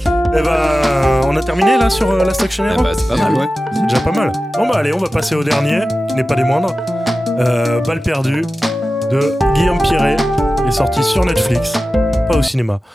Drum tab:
HH |x-----------------------x-----------x-----------x-----------x-----------x-----------x-----------|x-----------x-----x-----x-----------x--x--x--x--x-----------------------x-----------o-----------|x-----------------------x-----------x-----------x-----------x-----------x-----------x-----------|x-----------x---x---x---x-----------x-----x-----x-----------------------x-----------x-----------|
CP |------------------------------------------------x-----------------------------------------------|------------------------------------------------x-----------------------------------------------|------------------------------------------------x-----------------------------------------------|------------------------------------------------x-----------------------------------------------|
SD |------------------------------r-----------------o-----------------------------------------------|------------------------------r-----------------o-----------------------------------------------|------------------------------r-----------------o-----------------------------------------------|------------------------------r-----------------o-----------------------------------------------|
BD |o-----------o-----------------------------------------------o-----------------------------------|------------o-----------------------------------------------------------o-----------o-----------|------------------------------------------------------------------------------------------------|------------------------------------------------------------------------------------------------|

HH |x-----------------------x-----------x-----------x-----------x-----------x-----------x-----------|x-----------x-----x-----x-----------x--x--x--x--x-----------------------x-----------o-----------|x-----------------------x-----------x-----------x-----------x-----------x-----------x-----------|x-----------x---x---x---x-----------x-----x-----x-----------------------x-----------x-----------|
CP |------------------------------------------------x-----------------------------------------------|------------------------------------------------x-----------------------------------------------|------------------------------------------------x-----------------------------------------------|------------------------------------------------x-----------------------------------------------|
SD |------------------------------r-----------------o-----------------------------------------------|------------------------------r-----------------o-----------------------------------------------|------------------------------r-----------------o-----------------------------------------------|------------------------------r-----------------o-----------------------------------------------|
BD |------------------------------------------------------------------------------------------------|------------------------------------------------------------------------------------------------|o-----------o-----------------------------------------------o-----------------------------------|------------o-----------------------------------------------o-----------o-----------o-----------|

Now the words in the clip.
Eh ben, on a terminé là sur euh, Last Action Ah Hero bah, c'est pas Eh mal, ouais. C'est déjà pas mal. Bon bah allez, on va passer au dernier, qui n'est pas des moindres. Euh, Balle perdue de Guillaume Pierret, qui est sorti sur Netflix, pas au cinéma.